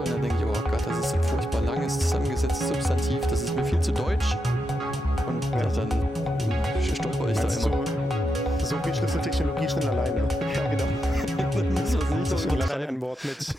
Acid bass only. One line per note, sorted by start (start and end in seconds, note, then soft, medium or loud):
0.06 0.15 E3 medium
0.17 0.28 C#3 medium
0.30 0.42 E2 medium
0.41 0.56 C#2 medium
0.54 0.60 C#3 medium
0.65 0.77 C#2 medium
0.79 0.83 C#2 medium
0.90 1.01 E3 medium
1.03 1.12 C#3 medium
1.14 1.29 E2 loud
1.28 1.40 C#2 medium
1.39 1.46 C#3 medium
1.52 1.61 C#2 medium
1.63 1.68 C#2 medium
1.76 1.85 E3 medium
1.87 1.99 C#3 medium
2.01 2.13 E2 loud
2.12 2.27 C#2 medium
2.25 2.31 C#3 medium
2.36 2.47 C#2 medium
2.50 2.53 C#2 medium
2.61 2.72 E3 medium
2.74 2.83 C#3 medium
2.85 3.00 E2 loud
2.98 3.11 C#2 medium
3.09 3.17 C#3 medium
3.23 3.32 C#2 medium
3.34 3.38 C#2 medium
3.47 3.56 E3 medium
3.58 3.69 C#3 medium
3.72 3.84 E2 loud
3.83 3.98 C#2 medium
3.96 4.02 C#3 medium
4.07 4.18 C#2 medium
4.20 4.33 C#2 medium
4.31 4.36 B2 medium
4.45 4.57 B2 loud
4.56 4.63 C#3 medium
4.69 4.78 C#3 medium
4.93 5.00 C#3 medium
5.04 5.16 C#2 medium
5.18 5.21 C#2 medium
5.29 5.40 E3 medium
5.42 5.55 C#3 medium
5.53 5.68 G#2 medium
5.67 5.79 C#2 medium
5.78 5.85 C#3 medium
5.91 6.00 C#2 medium
6.02 6.07 C#2 medium
6.15 6.25 E3 medium
6.26 6.41 C#3 medium
6.40 6.52 G#2 loud
6.51 6.66 C#2 medium
6.64 6.70 C#3 medium
6.75 6.86 C#2 medium
6.89 6.92 C#2 medium
6.99 7.11 E3 medium
7.13 7.25 C#3 medium
7.24 7.39 G#2 loud
7.37 7.50 C#2 medium
7.48 7.56 C#3 medium
7.62 7.71 C#2 medium
7.86 7.95 E3 medium
7.97 8.12 C#3 medium
8.11 8.23 G#2 medium
8.22 8.37 C#2 medium
8.35 8.41 C#3 medium
8.46 8.57 C#2 medium
8.59 8.63 C#2 medium
8.70 8.81 E3 medium
8.84 8.96 C#3 medium
8.95 9.10 G#2 loud
9.08 9.21 C#2 medium
9.19 9.27 C#3 medium
9.33 9.42 C#2 medium
9.44 9.48 C#2 medium
9.57 9.66 E3 medium
9.68 9.83 C#3 medium
9.81 9.94 G#2 loud
9.92 10.07 C#2 medium
10.06 10.12 C#3 medium
10.17 10.28 C#2 medium
10.30 10.34 C#2 medium
10.41 10.52 E3 medium
10.55 10.67 C#3 medium
10.66 10.81 G#2 loud
10.79 10.91 C#2 medium
10.90 10.97 C#3 medium
11.03 11.12 C#2 medium
11.14 11.19 C#2 medium
11.28 11.37 E3 medium
11.39 11.54 C#3 medium
11.52 11.65 G#2 loud
11.63 11.78 C#2 medium
11.76 11.83 C#3 medium
11.88 11.99 C#2 medium
12.01 12.13 C#2 medium
12.12 12.27 C#3 medium
12.25 12.38 C#2 medium
12.36 12.41 B2 loud
12.50 12.56 C#2 loud
12.61 12.68 E2 loud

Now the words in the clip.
Und dann denke ich, oh Gott, das ist ein furchtbar langes, zusammengesetztes Substantiv. Das ist mir viel zu deutsch. Und Ja. dann ähm, stolper ich Meinst da immer. so, so wie Schlüsseltechnologie schnell alleine? Ja, genau. dann müssen wir es nicht so schon alleine ein Wort mit